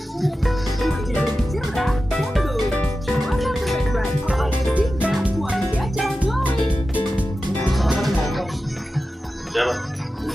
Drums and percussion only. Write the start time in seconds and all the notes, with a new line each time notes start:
0.43 kick, closed hi-hat
0.66 cross-stick, closed hi-hat
0.79 closed hi-hat
0.91 kick, closed hi-hat
1.15 closed hi-hat
1.27 cross-stick, closed hi-hat
1.39 kick, closed hi-hat
1.63 cross-stick, closed hi-hat
1.75 closed hi-hat
1.87 kick, closed hi-hat
2.11 closed hi-hat
2.23 closed hi-hat
2.35 kick, closed hi-hat
2.59 cross-stick, closed hi-hat
2.72 closed hi-hat
2.84 kick, closed hi-hat
3.08 closed hi-hat
3.21 cross-stick, closed hi-hat
3.32 kick, closed hi-hat
3.56 cross-stick, closed hi-hat
3.69 closed hi-hat
3.80 kick, closed hi-hat
4.05 closed hi-hat
4.17 closed hi-hat
4.28 kick, closed hi-hat, shaker
4.52 cross-stick, closed hi-hat, shaker
4.65 closed hi-hat
4.76 kick, closed hi-hat, shaker
5.01 closed hi-hat, shaker
5.14 cross-stick, closed hi-hat
5.25 kick, closed hi-hat, shaker
5.49 cross-stick, closed hi-hat, shaker
5.62 closed hi-hat
5.73 kick, closed hi-hat, shaker
5.97 closed hi-hat, shaker
6.10 closed hi-hat, shaker
6.21 kick, closed hi-hat, shaker
6.46 cross-stick, closed hi-hat, shaker
6.58 closed hi-hat, shaker
6.70 kick, closed hi-hat, shaker
6.94 closed hi-hat, shaker
7.06 cross-stick, closed hi-hat, shaker
7.18 kick, closed hi-hat, shaker
7.43 cross-stick, closed hi-hat, shaker
7.55 closed hi-hat, shaker
7.66 kick, snare, shaker
7.90 snare, shaker
8.02 snare, shaker
8.14 kick, crash, shaker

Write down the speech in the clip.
Wajah lebih cerah dan glowing. Water Perfect Bright all out bersihnya wajah cerah glowing. Siapa?